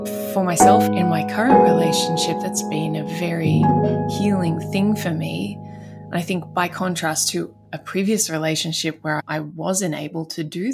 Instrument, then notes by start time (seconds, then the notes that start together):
felt piano
Already playing: G#2 G#3 B3 B4 C#5 D#5
0.60 G#2 B4 F#5
1.49 F#3 G#3 B3 B4 G#5
3.45 G#1
3.53 D#2
3.60 F#3 G#5
3.68 B3
3.75 G#4
3.83 D#5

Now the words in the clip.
for myself in my current relationship, that's been a very healing thing for me. And I think by contrast to a previous relationship where I wasn't able to do